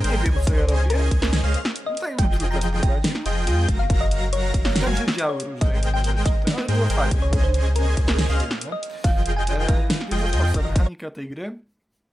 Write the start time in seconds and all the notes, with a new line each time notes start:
0.04 G#1 G#3 G#4 A#4 C5 G5 G6, closed hi-hat
0.26 C#2 C#4 G#4 C5 D#5 G#5 G#6, kick, closed hi-hat
0.36 C#5
0.47 kick, closed hi-hat
0.58 C5
0.69 closed hi-hat
0.90 A#4, closed hi-hat
1.11 C#2 C#4 G#4 C5 D#5 G#5 G#6, kick, closed hi-hat
1.22 A#4, snare
1.33 snare, closed hi-hat
1.44 C#2 C#4 G#4 C5 D#5 F5 F6
1.54 closed hi-hat
1.65 snare
1.76 closed hi-hat
1.86 D#5
1.97 closed hi-hat
2.18 F1 F3 F4 G#4 D#5 G5 G6, kick, closed hi-hat
2.40 closed hi-hat
2.51 A#5
2.61 closed hi-hat
2.83 F1 F3 F4 G#4 D#5 G5 A#5 A#6, kick, closed hi-hat
3.04 snare, closed hi-hat
3.15 snare
3.26 F1 F3 F4 G#4 D#5 G5 G6, closed hi-hat
3.47 F2 F3 F4 G#4 D#5 G5 G6, closed hi-hat
3.68 F#1 F#3 F#4 A#4 F5 A#5 A#6, kick, closed hi-hat
3.79 F5
3.90 kick, closed hi-hat
4.01 D#5
4.11 closed hi-hat
4.33 C#5, closed hi-hat
4.54 F#1 F#3 F#4 A#4 F5 A#5 A#6, kick, closed hi-hat
4.65 C#5, snare
4.76 snare, closed hi-hat
4.86 F#1 F#3 F#4 A#4 F5 G#5 G#6
4.97 closed hi-hat
5.08 snare
5.18 closed hi-hat
5.29 C#5
5.40 closed hi-hat
5.61 G#1 G#3 G#4 A#4 C5 D#5 G5 G6, kick, closed hi-hat
5.83 closed hi-hat
5.94 G5
6.04 closed hi-hat
6.26 G#1 G#3 G#4 A#4 C5 D#5 A#5 A#6, kick, closed hi-hat
6.47 snare, closed hi-hat
6.58 snare
6.68 G#2 G#3 G#4 A#4 C5 G5 G6, closed hi-hat
6.90 G#1 G#3 G#4 A#4 C5 G5 G6, closed hi-hat
7.11 C#2 C#4 G#4 C5 D#5 G#5 G#6, kick, closed hi-hat
7.22 C#5
7.33 kick, closed hi-hat
7.44 C5
7.54 closed hi-hat
7.76 A#4, closed hi-hat
7.97 C#2 C#4 G#4 C5 D#5 G#5 G#6, kick, closed hi-hat
8.08 A#4, snare
8.19 snare, closed hi-hat
8.29 C#2 C#4 G#4 C5 D#5 F5 F6
8.40 closed hi-hat
8.51 snare
8.61 closed hi-hat
8.72 D#5
8.83 closed hi-hat
9.04 F1 F3 F4 G#4 D#5 F5 G5 G6, kick, closed hi-hat
9.26 closed hi-hat
9.36 G#5
9.47 closed hi-hat
9.69 F1 F3 F4 G#4 D#5 F5 A#5 A#6, kick, closed hi-hat
9.90 snare, closed hi-hat
10.01 snare
10.11 F1 F3 F4 G#4 D#5 G5 G6, closed hi-hat
10.33 F2 F3 F4 G#4 D#5 G5 G6, closed hi-hat
10.54 F#1 F#3 F#4 A#4 F5 A#5 A#6, kick, closed hi-hat
10.65 D#5
10.76 kick, closed hi-hat